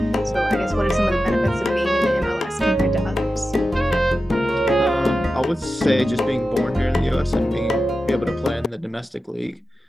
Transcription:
Already playing: G#1 D#3 G#3 C#4 D#4 G#4
0.13 D#3 C4 D#4 G#4, high bongo, high conga
0.33 G5, high bongo, high conga
0.51 D#3 G3 C4 D#4 G#4, high bongo, high conga, claves
0.55 F5
0.70 F1 C4 D#4 G#4 C5, high conga
0.74 D5
0.89 D#5, muted nylon-string guitar stroke, high bongo, high conga, low conga, claves
1.08 G#3 C4 F4 C#5, high bongo, high conga
1.26 C#2 C3 D#3 G#3 C4 F4, high bongo, low bongo, high conga
1.31 C5
1.45 F4 A#4, high bongo, high conga
1.64 C#3 F3 G#3 C4 F4, high bongo, high conga, claves
1.69 C5
1.82 G#4 C#5, high bongo, high conga
2.02 C#3 F3 G#3 C4 F4, high bongo, high conga
2.06 C5
2.21 D#2 G#3 C4 F4 A#4, high conga, claves
2.40 G#4, muted nylon-string guitar stroke, high bongo, high conga
2.59 A#1 C#4 D#4 G#4, high bongo, high conga
2.63 C#4
2.78 G#1 D#3 G#3 C#4 D#4 G#4, high bongo, low bongo, low conga, claves
2.98 D#4, high bongo, low conga
3.16 D#3 C4 D#4 G#4, high bongo, high conga
3.35 high bongo, high conga
3.54 D#3 G3 C4 D#4, high bongo, high conga, claves
3.58 G#4
3.72 F1 C4 D#4 F4 G#4 C5, high conga
3.80 C#5
3.91 C5, muted nylon-string guitar stroke, high bongo, high conga, low conga, claves
4.11 G#3 C4 D#4 F4, high bongo, high conga, low conga
4.30 C#2 C3 D#3 G#3 C4 F4 A#4, high bongo, low bongo, high conga
4.49 C#5, high bongo
4.67 C#3 F3 G#3 C4 F4 G#4, high bongo, high conga, claves
4.87 F4, high bongo, high conga
5.05 C#3 F3 G#3 C4 F4, high bongo, high conga
5.24 D#2 G#3 C4 D#4 F4, high conga, claves
5.43 muted nylon-string guitar stroke, high bongo, high conga
5.61 A#1 C#4 D#4 G#4 A#4, high bongo, high conga
5.81 G#1 D#3 G#3 C#4 D#4 G#4, high bongo, low bongo, high conga, claves
6.00 D#4, high bongo, high conga
6.18 D#3 C4 D#4 G#4, high bongo, high conga
6.38 high bongo, high conga
6.57 D#3 G3 C4 D#4 G#4, high bongo, high conga, claves
6.75 F1 C4 D#4 F4 G#4, high conga
6.94 muted nylon-string guitar stroke, high bongo, high conga, low conga, claves
7.13 G#3 C4 D#4 F4, high bongo, high conga, low conga
7.33 C#2 C3 D#3 G#3 C4 F4, high bongo, low bongo, high conga
7.51 C#5, high bongo
7.70 C#3 F3 G#3 C4 F4, high bongo, high conga, claves
7.89 F4, high bongo, high conga
8.09 C#3 F3 G#3 C4 F4, high bongo, high conga
8.27 D#2 G#3 C4 D#4 F4, high conga, claves
8.46 muted nylon-string guitar stroke, high bongo, high conga

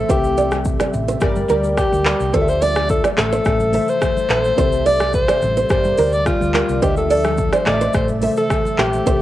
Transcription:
Already playing: C3 A3 A4 C5 E5
0.08 C2 G3 C4 G4 A4 C5 E5, kick, low conga, shaker
0.24 shaker
0.37 D5, high conga, shaker
0.51 cross-stick, high conga, shaker
0.65 kick, shaker
0.80 D5, cross-stick, high conga, shaker
0.93 A1, low conga, shaker
1.08 C5, shaker
1.20 G1 D3 G3 A#3 G4 A#4 D5, kick, cross-stick, low conga, shaker
1.36 high conga, shaker
1.48 D2 G3 G4 A#4 D5, high conga, shaker
1.64 shaker
1.77 G4, kick, cross-stick, low conga, shaker
1.92 D2, high conga, shaker
2.04 G3 G4 A4 A#4 D5, clap, high conga, shaker
2.20 C2, shaker
2.32 D2 D3 F3 A3 D4 F4 A4 C5 D5 E5, kick, low conga, shaker
2.42 E5
2.48 C5, shaker
2.62 D5, open hi-hat, high conga, shaker
2.76 cross-stick, high conga, shaker
2.89 A4, kick, shaker
3.04 D5, cross-stick, high conga, shaker
3.17 A1 C3 E3 A3 A4 C5 E5, cross-stick, clap, low conga, shaker
3.32 C5, shaker
3.45 A1, kick, cross-stick, low conga, shaker
3.60 high conga, shaker
3.73 A3 A4 C5 E5, open hi-hat, high conga, shaker
3.88 C5, shaker
4.02 kick, cross-stick, low conga, shaker
4.17 high conga, shaker
4.29 A#1 A3 A4 C5 E5, clap, high conga, shaker
4.44 shaker
4.57 C2 G3 C4 G4 A4 C5 E5, kick, low conga, shaker
4.72 shaker
4.86 D5, open hi-hat, high conga, shaker
5.00 cross-stick, high conga, shaker
5.13 C5, kick, shaker
5.28 D5, cross-stick, high conga, shaker
5.42 A1, low conga, shaker
5.57 C5, shaker
5.69 G1 D3 G3 A#3 G4 A#4 C5 D5, kick, cross-stick, low conga, shaker
5.84 high conga, shaker
5.97 D2 G3 G4 A#4 D5, open hi-hat, high conga, shaker
6.12 D5, shaker
6.26 F4, kick, cross-stick, low conga, shaker
6.41 D2, high conga, shaker
6.53 G3 G4 A#4 D5, clap, high conga, shaker
6.69 C2, shaker
6.81 D2 D3 F3 A3 D4 F4 G4 C5 D#5 E5, kick, low conga, shaker
6.90 E5
6.97 A4, shaker
7.10 A4 D5, open hi-hat, high conga, shaker
7.24 cross-stick, high conga, shaker
7.38 kick, shaker
7.53 C5 D5, cross-stick, high conga, shaker
7.65 A1 C3 E3 A3 A4 C5 D5 D#5, cross-stick, clap, low conga, shaker
7.74 E5
7.81 C5, shaker
7.93 A1 C5, kick, cross-stick, low conga, shaker
8.08 high conga, shaker
8.21 A3 A4 C5 E5, open hi-hat, high conga, shaker
8.37 A4, shaker
8.50 kick, cross-stick, low conga, shaker
8.65 high conga, shaker
8.77 A#1 A3 G4 A4 C5 E5, clap, high conga, shaker
8.93 shaker
9.05 C2 G3 C4 G4 A4 C5 E5, kick, low conga, shaker

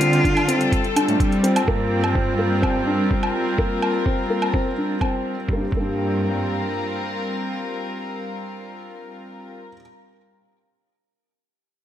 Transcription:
Already playing: D3 G3 F4 G4
0.01 C4, closed hi-hat
0.10 F4 A4, closed hi-hat
0.24 D4, kick, closed hi-hat
0.37 closed hi-hat, low woodblock
0.48 C4, closed hi-hat
0.61 closed hi-hat
0.72 kick, closed hi-hat
0.84 closed hi-hat
0.96 D4, closed hi-hat, low woodblock
1.08 A2, closed hi-hat
1.20 G3, kick, closed hi-hat
1.32 closed hi-hat
1.43 C4, closed hi-hat
1.56 closed hi-hat, low woodblock
1.68 G2 A#3, kick
2.04 low woodblock
2.15 C4, kick
2.30 A#4
2.39 A#3
2.62 C4, kick, low woodblock
2.87 D4
3.11 C4, kick
3.23 low woodblock
3.58 A#3, kick
3.82 low woodblock
4.06 C4, kick
4.30 A#3
4.42 low woodblock
4.54 C4, kick
4.78 D4
5.01 C4, kick, low woodblock
5.48 G2 G3, kick
5.53 A#3 C4
5.57 D4 G4
5.62 F4
5.70 G2 G3 A#4, kick
5.77 A#3 D4
5.85 G4

